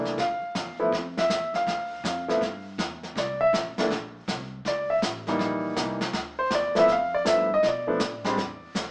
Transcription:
Already playing: upright bass C2, grand piano E3 A3 A#3 D4 D5
0.05 snare
0.18 upright bass D2, grand piano F5, brush sweep, kick, snare
0.41 muted upright bass stroke
0.55 upright bass E2, kick, snare, hi-hat pedal
0.80 grand piano F3 A3 B3 E4
0.92 upright bass F2, brush sweep, kick, snare
1.17 grand piano E5, snare
1.30 upright bass E2, kick, snare, hi-hat pedal
1.54 grand piano F5, snare
1.67 upright bass D2, brush sweep, kick, snare
2.04 upright bass F2, grand piano F5, kick, snare, hi-hat pedal
2.28 grand piano F3 A3 B3 E4, snare
2.41 upright bass G2, brush sweep, kick, snare
2.78 upright bass E2, kick, snare, hi-hat pedal
3.03 snare
3.16 upright bass C2, grand piano D5, brush sweep, kick, snare
3.41 grand piano E5
3.53 upright bass A1, kick, snare, hi-hat pedal
3.77 grand piano E3 A3 A#3 D4, muted upright bass stroke, snare
3.90 upright bass A#1, brush sweep, kick, snare
4.28 upright bass C2, kick, snare, hi-hat pedal
4.65 upright bass C#2, grand piano D5, brush sweep, kick, snare
4.90 grand piano E5
5.02 upright bass A1, kick, snare, hi-hat pedal
5.27 grand piano E3 G3 A#3 D#4, snare
5.39 upright bass A#1, brush sweep, kick, snare
5.76 upright bass C2, grand piano E3 G3 A#3 D#4, kick, snare, hi-hat pedal
6.01 snare
6.13 upright bass D2, brush sweep, kick, snare
6.39 grand piano C5
6.51 upright bass E2, kick, snare, hi-hat pedal
6.55 grand piano D5
6.75 grand piano F3 A3 B3 E4 E5, snare
6.88 upright bass F2, brush sweep, kick, snare
6.92 grand piano F5
7.14 grand piano D5
7.25 upright bass G2, grand piano F3 A3 B3 E4 E5, kick, snare, hi-hat pedal
7.54 grand piano D#5
7.63 upright bass B2, brush sweep, kick, snare
7.67 grand piano D5
7.87 grand piano F3 A3 B3 D4
8.00 upright bass A2, kick, snare, hi-hat pedal
8.24 grand piano G3 G#3 C4 D4, snare
8.37 upright bass E2, brush sweep, kick, snare
8.75 upright bass D2, kick, snare, hi-hat pedal

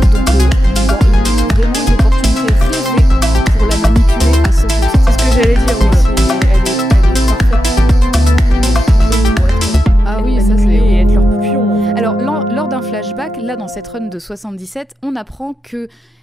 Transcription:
Already playing: analog synth bass G#1, analog synth lead C4, ambient pad D#4 C5 G#5
0.02 synth arpeggio sound F4, kick, tambourine, maracas
0.15 synth arpeggio sound F5, closed hi-hat
0.27 analog synth bass C2, synth arpeggio sound F4, open hi-hat, tambourine, low woodblock, maracas
0.39 synth arpeggio sound G#4, closed hi-hat, maracas
0.51 synth arpeggio sound C4, finger snap, kick, snare, tambourine, maracas
0.64 analog synth bass G#1, synth arpeggio sound C5
0.75 synth arpeggio sound F4, open hi-hat, tambourine, maracas
0.89 synth arpeggio sound F5, low woodblock, maracas
1.01 analog synth lead A#3, synth arpeggio sound F4, kick, tambourine, maracas
1.13 analog synth bass G#1, synth arpeggio sound G#4
1.25 synth arpeggio sound C5, open hi-hat, tambourine, maracas
1.38 synth arpeggio sound C5, maracas
1.50 analog synth bass G#2, synth arpeggio sound G#4, finger snap, kick, snare, tambourine, low woodblock, maracas
1.63 synth arpeggio sound D#4, finger snap
1.74 synth arpeggio sound G#4, open hi-hat, tambourine, maracas
1.87 analog synth bass F#1, synth arpeggio sound G#4, maracas
1.99 synth arpeggio sound C4, analog synth lead C4, ambient pad E4 A4 A5, kick, tambourine, low woodblock, maracas
2.12 synth arpeggio sound C5
2.24 analog synth bass A1, synth arpeggio sound E4, open hi-hat, tambourine, maracas
2.36 synth arpeggio sound E5, snare, maracas
2.48 synth arpeggio sound E4, finger snap, kick, snare, tambourine, maracas
2.61 analog synth bass E1, synth arpeggio sound G4, closed hi-hat, low woodblock
2.72 synth arpeggio sound C4, open hi-hat, tambourine, maracas
2.85 synth arpeggio sound C5, maracas
2.98 synth arpeggio sound E4, kick, tambourine, maracas
3.10 analog synth bass A1, synth arpeggio sound E5
3.22 synth arpeggio sound E4, open hi-hat, tambourine, low woodblock, maracas
3.35 synth arpeggio sound G4, maracas
3.46 analog synth bass A1, synth arpeggio sound C4, analog synth lead E4, finger snap, kick, snare, tambourine, maracas
3.59 synth arpeggio sound C5
3.71 synth arpeggio sound E4, snare, open hi-hat, tambourine, maracas
3.84 analog synth bass A1, synth arpeggio sound E5, low woodblock, maracas
3.96 synth arpeggio sound E4, kick, tambourine, maracas
4.09 synth arpeggio sound G4, closed hi-hat
4.20 analog synth bass D2, synth arpeggio sound C4, open hi-hat, tambourine, maracas
4.33 synth arpeggio sound C5, closed hi-hat, maracas
4.45 synth arpeggio sound E4, finger snap, kick, snare, tambourine, low woodblock, maracas
4.58 analog synth bass A1, synth arpeggio sound E5
4.69 synth arpeggio sound E4, open hi-hat, tambourine, maracas
4.82 synth arpeggio sound G4, maracas
4.94 analog synth lead C4, synth arpeggio sound C4, kick, tambourine, maracas
5.07 analog synth bass A1, synth arpeggio sound C5, low woodblock
5.19 synth arpeggio sound E4, open hi-hat, tambourine, maracas
5.31 synth arpeggio sound E5, maracas
5.43 analog synth bass A1, synth arpeggio sound E4, finger snap, kick, snare, tambourine, maracas
5.56 synth arpeggio sound G4, finger snap
5.68 synth arpeggio sound C4, open hi-hat, tambourine, low woodblock, maracas
5.81 analog synth bass A1, synth arpeggio sound C5, maracas
5.92 analog synth lead C4, synth arpeggio sound E4, kick, tambourine, maracas
6.05 synth arpeggio sound E5
6.17 analog synth bass A1, synth arpeggio sound E4, open hi-hat, tambourine, maracas
6.29 synth arpeggio sound G4, snare, low woodblock, maracas
6.42 synth arpeggio sound C4, finger snap, kick, snare, tambourine, maracas
6.54 analog synth bass E1, synth arpeggio sound C5, closed hi-hat
6.65 synth arpeggio sound E4, open hi-hat, tambourine, maracas
6.79 synth arpeggio sound E5, maracas
6.90 synth arpeggio sound E4, kick, tambourine, low woodblock, maracas
7.03 analog synth bass A1, synth arpeggio sound G4
7.15 synth arpeggio sound C4, open hi-hat, tambourine, maracas
7.28 synth arpeggio sound C5, maracas
7.40 analog synth bass A1, analog synth lead B3, synth arpeggio sound E4, finger snap, kick, snare, tambourine, maracas
7.53 synth arpeggio sound E5, low woodblock
7.65 synth arpeggio sound E4, snare, open hi-hat, tambourine, maracas
7.77 analog synth bass A1, synth arpeggio sound G4, maracas
7.89 synth arpeggio sound C4, kick, tambourine, maracas
8.01 synth arpeggio sound C5, closed hi-hat
8.13 analog synth bass D2, synth arpeggio sound E4, open hi-hat, tambourine, low woodblock, maracas
8.26 synth arpeggio sound E5, closed hi-hat, maracas
8.38 synth arpeggio sound E4, finger snap, kick, snare, tambourine, maracas
8.51 analog synth bass A1, synth arpeggio sound G4
8.63 synth arpeggio sound C4, snare, open hi-hat, tambourine, maracas
8.75 synth arpeggio sound C5, snare, tambourine, low woodblock, maracas
8.88 analog synth lead A3, synth arpeggio sound E4, kick, snare, maracas
9.00 analog synth bass A1, synth arpeggio sound E5, snare, tambourine
9.12 synth arpeggio sound E4, open hi-hat, maracas
9.25 synth arpeggio sound G4, maracas
9.37 analog synth bass E2, synth arpeggio sound C4, finger snap, kick, snare, tambourine, low woodblock, maracas
9.49 synth arpeggio sound C5, finger snap
9.61 synth arpeggio sound E4, open hi-hat, tambourine, maracas
9.74 analog synth bass D2, synth arpeggio sound E5, maracas
9.86 analog synth bass F1, analog synth lead G#3, synth arpeggio sound F4, ambient pad F4 C5 F5, kick

